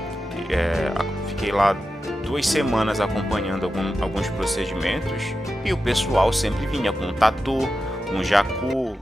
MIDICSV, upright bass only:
0, 0, Header, 1, 2, 480
1, 0, Start_track
1, 0, Tempo, 428266
1, 828, Time_signature, 4, 2, 24, 8
1, 9787, End_track
2, 0, Start_track
2, 0, Title_t, "Upright bass"
2, 0, Program_c, 0, 32
2, 0, Note_on_c, 0, 33, 73
2, 543, Note_off_c, 0, 33, 0
2, 588, Note_on_c, 0, 38, 104
2, 823, Note_on_c, 0, 31, 85
2, 840, Note_off_c, 0, 38, 0
2, 1049, Note_off_c, 0, 31, 0
2, 1066, Note_on_c, 0, 31, 89
2, 1741, Note_off_c, 0, 31, 0
2, 1789, Note_on_c, 0, 38, 77
2, 2463, Note_off_c, 0, 38, 0
2, 2510, Note_on_c, 0, 40, 88
2, 2751, Note_off_c, 0, 40, 0
2, 2751, Note_on_c, 0, 33, 84
2, 2972, Note_off_c, 0, 33, 0
2, 2985, Note_on_c, 0, 33, 93
2, 3660, Note_off_c, 0, 33, 0
2, 3705, Note_on_c, 0, 40, 78
2, 4380, Note_off_c, 0, 40, 0
2, 4423, Note_on_c, 0, 33, 99
2, 4536, Note_off_c, 0, 33, 0
2, 4662, Note_on_c, 0, 33, 88
2, 4887, Note_off_c, 0, 33, 0
2, 4901, Note_on_c, 0, 33, 85
2, 5579, Note_off_c, 0, 33, 0
2, 5619, Note_on_c, 0, 33, 84
2, 6298, Note_off_c, 0, 33, 0
2, 6338, Note_on_c, 0, 33, 92
2, 6582, Note_off_c, 0, 33, 0
2, 6582, Note_on_c, 0, 31, 87
2, 6808, Note_off_c, 0, 31, 0
2, 6821, Note_on_c, 0, 31, 96
2, 7501, Note_off_c, 0, 31, 0
2, 7544, Note_on_c, 0, 38, 82
2, 8223, Note_off_c, 0, 38, 0
2, 8267, Note_on_c, 0, 33, 100
2, 8508, Note_off_c, 0, 33, 0
2, 8508, Note_on_c, 0, 34, 92
2, 8733, Note_off_c, 0, 34, 0
2, 8755, Note_on_c, 0, 34, 93
2, 9430, Note_off_c, 0, 34, 0
2, 9470, Note_on_c, 0, 41, 73
2, 9787, Note_off_c, 0, 41, 0
2, 9787, End_track
0, 0, End_of_file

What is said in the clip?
que, é, fiquei lá duas semanas acompanhando algum, alguns procedimentos e o pessoal sempre vinha com um tatu, um jacu,